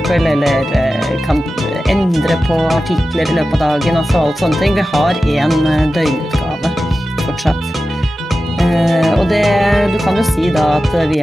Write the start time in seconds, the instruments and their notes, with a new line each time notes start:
0.04 fingered electric bass A1, nylon-string guitar E4 A4, clean electric guitar C5, cross-stick, high conga, low conga, low agogo
0.09 nylon-string guitar C4
0.18 fingered electric bass A2, clean electric guitar D5, kick
0.46 fingered electric bass A1, nylon-string guitar E3 C4 E4, clean electric guitar D5, cross-stick, closed hi-hat, high conga, low conga, low agogo
0.51 nylon-string guitar A4
0.63 nylon-string guitar E4 A4, clean electric guitar E5
0.67 nylon-string guitar C4
0.75 fingered electric bass A2, kick
0.91 clean electric guitar C5
1.01 fingered electric bass C2, nylon-string guitar E3, cross-stick, closed hi-hat, low agogo
1.06 nylon-string guitar C4 E4 A4
1.18 clean electric guitar C5
1.30 clean electric guitar A4, kick
1.46 clean electric guitar B4, high conga
1.58 nylon-string guitar E3, clean electric guitar A4, cross-stick, closed hi-hat, high conga, low conga, low agogo
1.62 nylon-string guitar C4 E4 A4
1.75 high conga
1.85 fingered electric bass E1, nylon-string guitar B3 G#4, clean electric guitar G#4, muted nylon-string guitar stroke, kick, cross-stick, low agogo
2.14 fingered electric bass D2, nylon-string guitar B3, clean electric guitar B4, closed hi-hat
2.19 nylon-string guitar E4 G#4
2.28 fingered electric bass E2, nylon-string guitar G#4, cross-stick, high conga, low conga, low agogo
2.34 nylon-string guitar E4
2.42 fingered electric bass B1, clean electric guitar G#4, kick
2.58 clean electric guitar B4
2.70 fingered electric bass G#1, nylon-string guitar B3 E4, clean electric guitar G#4, cross-stick, closed hi-hat, high conga, low conga, low agogo
2.74 nylon-string guitar G#4
2.87 nylon-string guitar E4 G#4
2.98 fingered electric bass E2, clean electric guitar B4, kick
3.13 clean electric guitar A4
3.25 fingered electric bass D2, nylon-string guitar B3, clean electric guitar G#4, cross-stick, closed hi-hat, low agogo
3.30 nylon-string guitar E4 G#4
3.41 clean electric guitar B4
3.54 clean electric guitar G#4, kick
3.69 clean electric guitar B4, high conga
3.81 fingered electric bass B1, nylon-string guitar B3, clean electric guitar G#4, cross-stick, closed hi-hat, high conga, low conga, low agogo
3.86 nylon-string guitar E4 G#4
3.98 high conga
4.09 fingered electric bass A1, nylon-string guitar E3 C4 E4 A4, clean electric guitar A4, kick, cross-stick, low agogo
4.26 clean electric guitar G#4
4.38 fingered electric bass A1, nylon-string guitar E3 C4 E4, clean electric guitar A4, closed hi-hat
4.43 nylon-string guitar A4
4.52 fingered electric bass A1, nylon-string guitar C4 E4 A4, clean electric guitar C5, cross-stick, high conga, low conga, low agogo
4.66 fingered electric bass A2, clean electric guitar D5, kick
4.93 fingered electric bass A1, nylon-string guitar E3 C4 E4, clean electric guitar D5, cross-stick, closed hi-hat, high conga, low conga, low agogo
4.97 nylon-string guitar A4
5.10 nylon-string guitar E4 A4, clean electric guitar E5
5.14 nylon-string guitar C4
5.23 fingered electric bass A2, kick
5.37 clean electric guitar C5
5.49 fingered electric bass C2, nylon-string guitar E3 C4 E4, cross-stick, closed hi-hat, low agogo
5.54 nylon-string guitar A4
5.66 clean electric guitar C5
5.78 clean electric guitar A4, kick
5.93 clean electric guitar B4, high conga
6.05 nylon-string guitar E3 C4 E4 A4, clean electric guitar A4, cross-stick, closed hi-hat, high conga, low conga, low agogo
6.20 high conga
6.33 fingered electric bass E1, nylon-string guitar B3 E4 G#4, clean electric guitar G#4, kick, cross-stick, low agogo
6.51 clean electric guitar B4
6.62 fingered electric bass D2, nylon-string guitar B3 E4 G#4, clean electric guitar B4, closed hi-hat
6.77 fingered electric bass E2, nylon-string guitar G#4, cross-stick, high conga, low conga, low agogo
6.81 nylon-string guitar E4
6.91 fingered electric bass B1, clean electric guitar B4, kick
7.06 clean electric guitar B4
7.18 fingered electric bass G#1, nylon-string guitar B3 E4 G#4, clean electric guitar G#4, cross-stick, closed hi-hat, high conga, low conga, low agogo
7.36 muted nylon-string guitar stroke
7.47 fingered electric bass E2, clean electric guitar B4, kick
7.61 clean electric guitar A4
7.74 fingered electric bass D2, nylon-string guitar B3 E4 G#4, clean electric guitar G#4, cross-stick, closed hi-hat, low agogo
7.90 clean electric guitar B4
8.03 clean electric guitar G#4, kick
8.18 clean electric guitar B4, high conga
8.30 fingered electric bass E2, nylon-string guitar B3 E4, clean electric guitar G#4, kick, cross-stick, closed hi-hat, low conga, low agogo
8.35 nylon-string guitar G#4
8.47 low conga
8.59 fingered electric bass A1, alto saxophone C4, nylon-string guitar C4 E4, clean electric guitar G#4, muted nylon-string guitar stroke, kick, cross-stick, low agogo
8.63 nylon-string guitar A4
8.87 nylon-string guitar E3, clean electric guitar A4, closed hi-hat
8.91 nylon-string guitar C4 E4 A4
9.03 fingered electric bass A2, alto saxophone E4, clean electric guitar G#4, nylon-string guitar A4, cross-stick, high conga, low agogo
9.07 nylon-string guitar C4 E4
9.16 fingered electric bass E2, clean electric guitar A4, kick, low conga
9.32 fingered electric bass A1
9.43 alto saxophone G#4, clean electric guitar C5, cross-stick, closed hi-hat, low conga, low agogo
9.47 nylon-string guitar E3 C4 E4 A4
9.60 fingered electric bass A1, clean electric guitar A4
9.72 alto saxophone A4, clean electric guitar C5, kick
9.88 nylon-string guitar C4 E4 A4, clean electric guitar E5
9.99 fingered electric bass E2, alto saxophone A4, cross-stick, closed hi-hat, high conga, low agogo
10.16 fingered electric bass E2, nylon-string guitar E4 A4, clean electric guitar C5
10.20 nylon-string guitar C4
10.28 kick
10.43 fingered electric bass C2, clean electric guitar A4, high conga
10.55 nylon-string guitar E3 C4, alto saxophone G#4, cross-stick, closed hi-hat, high conga, low conga, low agogo
10.60 muted nylon-string guitar stroke
10.72 clean electric guitar A4
10.84 fingered electric bass E1, nylon-string guitar B3, clean electric guitar B4, muted nylon-string guitar stroke, kick, cross-stick, low agogo
10.89 nylon-string guitar G#4
11.00 clean electric guitar A4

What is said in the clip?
eller uh, kan endre på artikler i løpet av dagen, altså alt sånne ting. Vi har én døgnutgave fortsatt. Eh, og det, du kan jo si da at vi